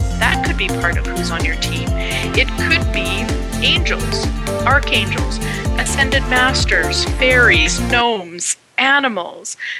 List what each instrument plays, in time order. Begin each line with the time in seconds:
0.00 supersaw synth A#3 C4 F4, synth stab C4 F4 A#4 F5, sub drop
0.11 synth arpeggio sound F3, shaker
0.22 analog synth bass A#1, open hi-hat, shaker
0.34 synth arpeggio sound C4, synth stab C4 F4 A#4 G5, finger snap, closed hi-hat, shaker
0.45 synth arpeggio sound F3, kick, snare, closed hi-hat, shaker
0.58 shaker
0.69 analog synth bass A#2, synth arpeggio sound C4, synth stab C4 F4 A#4 F5, finger snap, open hi-hat, shaker
0.81 analog synth bass A#1, synth arpeggio sound F3, closed hi-hat, shaker
0.93 kick, closed hi-hat, shaker
1.05 synth stab C4 F4 A#4 F5, synth arpeggio sound C4, finger snap, shaker
1.16 analog synth bass A#1, synth arpeggio sound F3, open hi-hat, shaker
1.29 closed hi-hat, shaker
1.40 synth arpeggio sound C4, synth stab C4 F4 A#4 D5, kick, snare, closed hi-hat, shaker
1.52 synth arpeggio sound F3, shaker
1.63 analog synth bass A#1, open hi-hat, shaker
1.76 synth arpeggio sound C4, closed hi-hat, shaker
1.87 synth arpeggio sound E3, supersaw synth F3 G4 A4 E5, synth stab C4 F4 A4 E5, kick, closed hi-hat, shaker
2.00 shaker
2.11 analog synth bass F1, synth arpeggio sound A3, open hi-hat, shaker
2.23 synth arpeggio sound E3, synth stab C4 F4 A4 F5, finger snap, closed hi-hat, shaker
2.34 kick, snare, closed hi-hat, shaker
2.47 synth arpeggio sound A3, shaker
2.58 analog synth bass F2, synth arpeggio sound E3, synth stab C4 F4 A4 E5, open hi-hat, shaker
2.70 analog synth bass F1, closed hi-hat, shaker
2.81 synth arpeggio sound A3, kick, closed hi-hat, shaker
2.94 synth arpeggio sound E3, synth stab C4 F4 A4 E5, finger snap, snare, shaker
3.05 analog synth bass F1, open hi-hat, shaker
3.18 synth arpeggio sound A3, closed hi-hat, shaker
3.29 synth arpeggio sound E3, synth stab C4 F4 A4 D5, kick, snare, closed hi-hat, shaker
3.42 shaker
3.52 analog synth bass F1, synth arpeggio sound A3, open hi-hat, shaker
3.65 synth arpeggio sound E3, closed hi-hat, shaker
3.76 supersaw synth A#3 A4, synth stab A#3 G4 A4 D5, kick, closed hi-hat, shaker
3.89 synth arpeggio sound A3, shaker
4.00 analog synth bass G1, synth arpeggio sound D3, open hi-hat, shaker
4.12 synth stab A#3 G4 A4 E5, finger snap, closed hi-hat, shaker
4.23 synth arpeggio sound A3, kick, snare, closed hi-hat, shaker
4.36 synth arpeggio sound D3, shaker
4.47 analog synth bass G2, synth stab A#3 G4 A4 D5, finger snap, open hi-hat, shaker
4.59 analog synth bass G1, synth arpeggio sound A3, closed hi-hat, shaker
4.70 synth arpeggio sound D3, kick, closed hi-hat, shaker
4.83 synth stab A#3 G4 A4 D5, finger snap, shaker
4.94 analog synth bass G1, synth arpeggio sound A3, open hi-hat, shaker
5.07 synth arpeggio sound D3, closed hi-hat, shaker
5.18 synth stab A#3 G4 A4 C5, kick, snare, closed hi-hat, shaker
5.30 synth arpeggio sound A3, shaker
5.41 analog synth bass G1, synth arpeggio sound D3, open hi-hat, shaker
5.54 closed hi-hat, shaker
5.65 supersaw synth D3 C4 F4 E5, synth arpeggio sound A3, synth stab C4 F4 A4 D5, kick, closed hi-hat, shaker
5.77 synth arpeggio sound D3, open hi-hat, shaker
5.89 analog synth bass D2, open hi-hat, shaker
6.01 synth arpeggio sound A3, synth stab C4 F4 A4 E5, finger snap, kick, closed hi-hat, shaker
6.12 synth arpeggio sound D3, kick, snare, closed hi-hat, shaker
6.25 shaker
6.36 analog synth bass D1, synth arpeggio sound A3, synth stab C4 F4 A4 D5, open hi-hat, shaker
6.48 analog synth bass D2, synth arpeggio sound D3, closed hi-hat, shaker
6.59 kick, closed hi-hat, shaker
6.72 synth arpeggio sound A3, synth stab C4 F4 A4 D5, finger snap, snare, shaker
6.83 analog synth bass D2, synth stab C4 F4 A4 F5, synth arpeggio sound D4, open hi-hat, shaker
6.96 synth arpeggio sound F4, closed hi-hat, shaker
7.07 kick, snare, closed hi-hat, shaker
7.19 synth arpeggio sound F3, synth stab C4 F4 A4 D5, shaker
7.30 analog synth bass D2, synth arpeggio sound D3, open hi-hat, shaker
7.43 closed hi-hat, shaker
7.54 supersaw synth A#3, synth arpeggio sound C4, synth stab C4 F4 A#4 F5, kick, closed hi-hat, shaker
7.66 synth arpeggio sound F3, shaker
7.78 analog synth bass A#1, open hi-hat, shaker
7.90 synth stab C4 F4 A#4 G5, synth arpeggio sound C4, finger snap, closed hi-hat, shaker